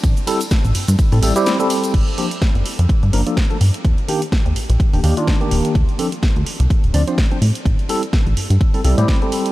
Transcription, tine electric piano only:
X:1
M:4/4
L:1/16
Q:"Swing 16ths" 1/4=126
K:Gm
V:1 name="Tine electric piano"
z2 [G,C=EA] z6 [G,CEA] [G,CEA] [G,CEG]2 [G,CEA]3 | z2 [F,B,DG] z6 z [F,B,DB] [F,B,DA] z [F,B,DA] z2 | z2 [E,B,DG] z6 [E,B,DG] [E,B,DG] [E,B,DF]2 [E,B,DG]3 | z2 [F,CDA] z6 z [F,CDd] [F,CDc] z [F,CDc] z2 |
z2 [G,C=EA] z6 [G,CEA] [G,CEA] [G,CEG]2 [G,CEA]3 |]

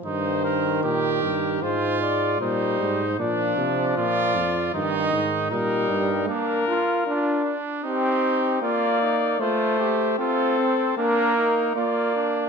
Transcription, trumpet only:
X:1
M:4/4
L:1/8
Q:1/4=77
K:Eb
V:1 name="Trumpet"
E B G2 F2 E2 | D2 F2 E2 E2 | D z F D E2 F E | F G F C D E F D |]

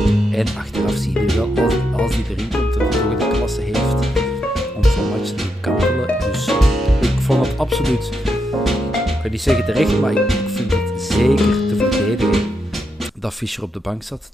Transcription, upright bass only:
X:1
M:4/4
L:1/8
Q:"Swing" 1/4=147
K:Ab
V:1 name="Upright bass" clef=bass
A,,2 D,,2 C,,2 (3E,, C,, A,,, | C,,2 B,,,2 =B,,,2 D,, z | B,,,2 C,,2 D,, z F,,2 | A,,2 _G,,2 F,,2 E,,2 |
D,,2 C,,2 B,,,2 A,,,2 | B,,,2 D,, z E,,2 F,, z | A,,2 G,,2 F,,2 E,,2 | A,, z G,, z F,,2 E,,2 |]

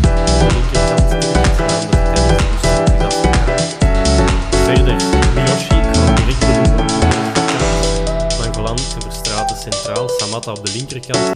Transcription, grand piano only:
X:1
M:4/4
L:1/16
Q:"Swing 16ths" 1/4=127
K:Edor
V:1 name="Grand piano"
[E,DGBe]3 [E,DGBg] z2 [E,DGBe]3 [E,DGBg]2 [E,DGBf] z [E,DGBe] z2 | [E,DGBe]3 [E,DGBg] z2 [E,DGBe]3 [E,DGBg]2 [E,DGBf] z [DGBe] z2 | [F,CFAe]3 [F,CFAa] z2 [F,CFAe]3 [F,CFAa]2 [F,CFAf] z [F,CFAe] z2 | [A,,CEAe]3 [A,,CEAg] z2 [A,,CEAe]3 [A,,CEAg]2 [A,,CEAf]2 z [CEAf] z |
[E,DGBe]16- | [E,DGBe]12- [E,DGBe]2 [F,CFAe]2 |]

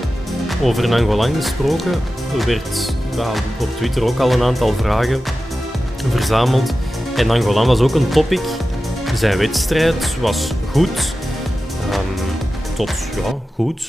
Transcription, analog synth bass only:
X:1
M:4/4
L:1/8
Q:1/4=126
K:Bbdor
V:1 name="Analog synth bass" clef=bass
F,,, F,,, F,,, F,, F,,, F,,, F,,, F,,, | C,, C,, C,, G,,, C,, C,, C,, C,, | C,, C,, C,, G,,, C,, C,, C,, C,, | B,,, B,,, B,,, B,, B,,, B,,, B,,, B,,, |
B,,, B,,, B,,, B,, B,,, B,,, B,,, B,,, | E,,, E,,, E,,, E,, E,,, E,,, E,,, E,,, | E,,, E,,, E,,, E,, E,,, E,,, E,,, E,,, |]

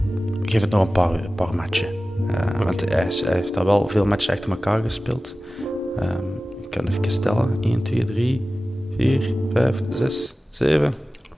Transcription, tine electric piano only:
X:1
M:4/4
L:1/8
Q:"Swing 16ths" 1/4=70
K:Gm
V:1 name="Tine electric piano"
[G,,A,B,DFA]3 z2 [G,,B,DFB]2 [CDFA]- | [CDFA]2 z3 [CDFc]2 z | [G,,B,DFA]3 z2 [G,,A,B,DFA]2 [CDFA] |]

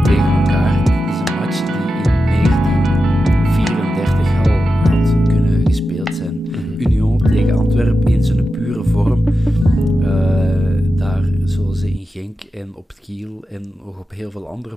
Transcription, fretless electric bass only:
X:1
M:6/8
L:1/8
Q:3/8=50
K:F#m
V:1 name="Fretless electric bass" clef=bass
F,,,2 z3 E,,, | F,,,2 G,,, z F,,,2 | A,,,2 z3 G,,, | A,,,2 B,,, z A,,,2 |
F,,,6 |]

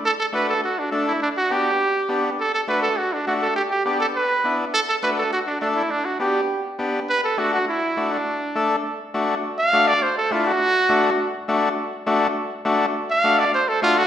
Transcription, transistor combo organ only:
X:1
M:4/4
L:1/8
Q:1/4=204
K:D
V:1 name="Transistor combo organ"
z2 [A,DF] z3 [A,DA] z | z2 [B,DG] z3 [B,DG] z | z2 [A,DF] z3 [A,DF] z | z2 [B,DG] z3 [B,DE] z |
z2 [A,DF] z3 [A,DA] z | z2 [B,DG] z3 [B,DG] z | z2 [A,DF] z3 [A,DF] z | z2 [A,DA] z3 [A,DF] z |
z2 [A,DF] z3 [A,DE] z | z2 [A,DF] z3 [A,DF] z | z2 [A,DF] z3 [A,DF] z | z2 [A,DF] z3 [A,DF] z |]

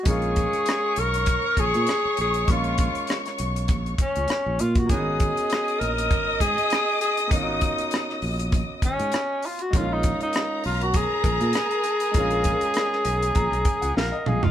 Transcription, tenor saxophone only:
X:1
M:4/4
L:1/16
Q:"Swing 16ths" 1/4=99
K:A#phr
V:1 name="Tenor saxophone"
G6 A4 G4 G2 | E6 z4 C4 E F | G6 A4 G4 G2 | D6 z4 C4 E F |
E D2 D3 E F G8- | G12 A2 G E |]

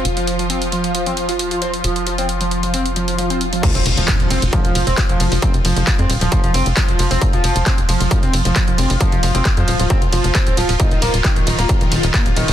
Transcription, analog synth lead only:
X:1
M:4/4
L:1/16
Q:1/4=134
K:Ebdor
V:1 name="Analog synth lead" clef=bass
z F, F, F, C z F, F, F, C z F, F, F, C z | F, F, F, C z F, F, F, C z F, F, F, C z F, | F, C z F, F, F, C z F, F, F, C z F, F, F, | C z F, F, F, C z F, F, F, C z F, F, F, C |
z F, F, F, C z F, F, F, C z F, F, F, C z | F, F, F, C z F, F, F, C z F, F, C C F, F, | E, E, B, z E, E, E, B, z E, E, E, B, z E, E, |]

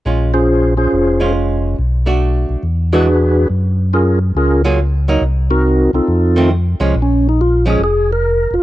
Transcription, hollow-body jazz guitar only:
X:1
M:4/4
L:1/8
Q:"Swing" 1/4=139
K:Bbm
V:1 name="Hollow-body jazz guitar"
[A,DF] z4 [A,DF]3 | z [=A,=D^F]3 z [=E,^G,DF] z2 | z4 z [G,B,FA] z [G,B,E] | z4 z [E,=A,C] z [F,_A,D] |
z3 [F,A,D] z4 |]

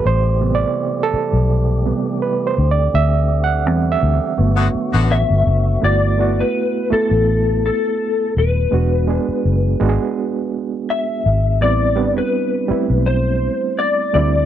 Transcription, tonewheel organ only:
X:1
M:4/4
L:1/8
Q:"Swing 16ths" 1/4=83
K:G
V:1 name="Tonewheel organ"
[A,G]8- | [A,G]4 [F,F]4 | z8 | z8 |
z8 |]
V:2 name="Tonewheel organ" clef=bass
[E,G,]6- [E,G,] [D,C]- | [D,C]4 [D,B,]4 | z8 | z8 |
z8 |]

